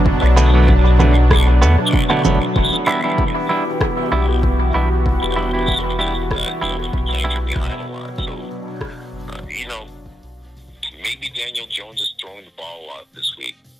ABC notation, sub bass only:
X:1
M:4/4
L:1/16
Q:"Swing 16ths" 1/4=96
K:Em
V:1 name="Sub bass" clef=bass
F,,, B,,,8- B,,, E,, z3 F,,, z | E,,, z8 z B,,,4 B,,,2- | B,,, E,,,8 z E,,,2 B,,,4 | B,,, z8 z F,,,4 F,,,2- |
F,,, B,,,8 z B,,,2 D,, z3 |]